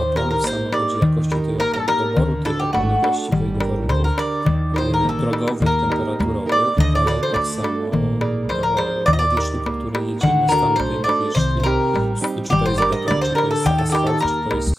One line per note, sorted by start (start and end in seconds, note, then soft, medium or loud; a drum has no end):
0.00 0.43 D#2 medium
0.00 0.42 D#3 medium
0.00 0.17 C5 medium
0.00 darbuka tek soft
0.16 0.62 D#4 soft
0.16 0.62 G4 soft
0.16 0.62 A#4 medium
0.16 0.29 A#4 medium
0.16 darbuka tek medium
0.30 0.45 A#4 medium
0.30 darbuka tek soft
0.43 0.64 A#1 medium
0.43 1.00 A#3 medium
0.43 0.73 C5 medium
0.43 darbuka tek medium
0.72 0.96 D#4 soft
0.72 0.96 G4 soft
0.72 0.97 A#4 soft
0.72 1.00 D5 medium
0.72 darbuka tek medium
1.01 1.59 D#2 medium
1.01 1.58 D#3 medium
1.01 darbuka dum loud
1.31 1.77 D#4 medium
1.31 1.77 G4 soft
1.31 1.77 A#4 medium
1.31 darbuka tek medium
1.58 1.80 A#1 medium
1.58 2.15 A#3 medium
1.58 1.73 A#4 loud
1.58 darbuka tek medium
1.74 1.87 A4 medium
1.87 2.11 D#4 soft
1.87 2.11 G4 soft
1.87 2.45 A#4 loud
1.87 2.11 A#4 medium
1.87 darbuka tek medium
2.17 2.76 D2 medium
2.17 2.73 D3 medium
2.17 darbuka dum medium
2.45 2.92 D4 medium
2.45 2.92 F#4 soft
2.45 2.59 A4 medium
2.45 2.93 A4 medium
2.45 darbuka tek medium
2.60 2.73 G4 medium
2.73 2.95 G#1 medium
2.73 3.30 A3 medium
2.73 3.14 F#4 medium
2.73 darbuka tek medium
3.02 3.26 D4 medium
3.02 3.26 F#4 soft
3.02 3.26 A4 medium
3.02 darbuka tek medium
3.31 3.89 G1 medium
3.31 3.88 G3 medium
3.31 darbuka dum loud
3.60 4.06 D4 soft
3.60 4.07 G4 soft
3.60 4.07 A#4 medium
3.60 darbuka tek medium
3.89 4.09 D2 medium
3.89 4.46 D3 medium
3.89 4.03 C5 medium
3.89 darbuka tek medium
4.04 4.18 A#4 medium
4.17 4.41 D4 medium
4.17 4.41 G4 soft
4.17 4.41 A#4 medium
4.17 4.77 D5 medium
4.17 darbuka tek medium
4.45 5.04 D#2 loud
4.45 5.02 D#3 medium
4.45 darbuka dum loud
4.74 5.21 D#4 soft
4.74 5.21 G4 soft
4.74 5.21 A#4 medium
4.74 darbuka tek medium
4.78 4.92 C5 medium
4.90 5.05 A#4 medium
4.90 darbuka dum soft
5.03 5.24 A#1 medium
5.03 5.59 A#3 medium
5.03 darbuka dum medium
5.09 5.47 A4 medium
5.19 darbuka dum medium
5.31 5.78 D#4 soft
5.31 5.79 G4 soft
5.31 5.79 A#4 medium
5.31 darbuka tek medium
5.48 darbuka tek medium
5.60 6.01 D#2 medium
5.60 6.17 A#3 medium
5.60 darbuka dum loud
5.66 6.46 A#4 medium
5.89 6.36 D#4 medium
5.89 6.36 G4 soft
5.89 6.37 A#4 medium
5.89 darbuka tek medium
6.19 6.40 D#2 loud
6.19 6.75 A#3 medium
6.19 darbuka tek medium
6.46 6.70 D#4 soft
6.46 6.70 G4 soft
6.46 6.71 A#4 medium
6.46 darbuka tek medium
6.52 6.77 D5 loud
6.77 7.17 D2 medium
6.77 7.33 D3 medium
6.77 6.94 D#5 loud
6.77 darbuka dum medium
6.95 7.07 D5 medium
7.05 7.51 D4 medium
7.05 7.51 F#4 soft
7.05 7.52 A4 medium
7.05 7.20 D5 loud
7.05 darbuka tek medium
7.23 7.34 C5 medium
7.33 7.55 D2 medium
7.33 7.90 A3 medium
7.33 7.88 D5 medium
7.33 darbuka tek medium
7.62 7.85 D4 soft
7.62 7.86 F#4 soft
7.62 7.86 A4 medium
7.62 darbuka tek medium
7.92 8.50 A#1 medium
7.92 8.48 A#3 medium
7.92 darbuka dum medium
8.21 8.67 G#4 medium
8.21 8.67 A#4 soft
8.21 8.67 D5 medium
8.21 darbuka tek medium
8.49 8.70 D2 loud
8.49 9.06 F3 medium
8.49 8.63 C5 medium
8.49 darbuka tek medium
8.63 8.77 A#4 medium
8.77 9.02 G#4 medium
8.77 9.02 A#4 medium
8.77 9.04 C5 medium
8.77 9.02 D5 medium
8.77 darbuka tek medium
9.06 9.65 D#2 medium
9.06 9.63 D#3 medium
9.06 9.13 D5 loud
9.06 darbuka dum loud
9.13 9.18 D#5 medium
9.19 9.88 D5 medium
9.23 darbuka tek soft
9.37 9.82 D#4 soft
9.37 9.83 G4 soft
9.37 9.83 A#4 medium
9.37 darbuka tek medium
9.52 darbuka tek soft
9.65 9.85 C#2 medium
9.65 10.21 A#3 medium
9.65 darbuka tek medium
9.81 darbuka tek soft
9.94 10.17 D#4 soft
9.94 10.17 G4 soft
9.94 10.18 A#4 medium
9.94 darbuka tek medium
10.09 darbuka tek soft
10.21 10.63 D2 medium
10.21 10.78 D3 medium
10.21 10.48 F#4 medium
10.21 darbuka dum loud
10.49 10.97 D4 soft
10.49 10.97 F#4 soft
10.49 10.76 A#4 medium
10.49 darbuka tek medium
10.53 10.98 A4 medium
10.76 10.99 B1 medium
10.76 11.35 A3 medium
10.76 11.03 C5 medium
10.76 darbuka tek medium
11.04 11.31 D4 medium
11.04 11.32 D5 medium
11.08 11.31 F#4 medium
11.08 11.31 A4 medium
11.08 darbuka tek medium
11.35 11.76 C2 medium
11.35 11.92 C3 medium
11.35 11.58 C5 loud
11.35 darbuka dum medium
11.60 12.18 A#4 medium
11.60 11.66 C5 medium
11.65 12.11 C4 medium
11.65 12.12 D#4 soft
11.65 12.11 G4 medium
11.65 darbuka tek medium
11.93 12.14 A1 medium
11.93 12.49 G3 medium
11.93 darbuka tek medium
12.21 12.45 C4 medium
12.21 12.45 D#4 soft
12.21 12.45 G4 medium
12.21 darbuka tek medium
12.50 12.91 G1 medium
12.50 13.06 G3 medium
12.50 12.64 G4 loud
12.50 darbuka dum loud
12.66 12.77 C5 medium
12.78 13.25 D4 medium
12.78 13.26 G4 medium
12.78 13.25 A#4 medium
12.78 12.92 D5 loud
12.82 darbuka tek medium
12.92 13.06 D#5 medium
13.08 13.29 D2 medium
13.08 13.63 D3 medium
13.08 13.21 D5 medium
13.08 darbuka tek medium
13.21 13.35 C5 loud
13.35 13.59 D4 soft
13.35 13.59 G4 medium
13.35 13.50 A#4 medium
13.35 13.59 A#4 medium
13.35 darbuka tek medium
13.51 13.64 A4 medium
13.65 14.05 D#2 medium
13.65 14.21 D#3 medium
13.65 13.80 G4 loud
13.65 darbuka dum loud
13.78 13.88 A4 medium
13.78 darbuka tek soft
13.90 14.39 D#4 soft
13.90 14.06 G4 medium
13.90 14.39 G4 soft
13.90 13.94 A4 medium
13.94 14.40 A#4 medium
13.94 darbuka tek medium
14.07 14.20 A4 medium
14.20 14.43 D#2 medium
14.20 14.74 A#3 medium
14.20 14.61 A#4 medium
14.20 darbuka tek medium
14.51 14.64 C2 medium
14.51 14.74 D#4 soft
14.51 14.74 G4 soft
14.51 14.74 A#4 medium
14.51 darbuka tek medium
14.66 14.74 D2 medium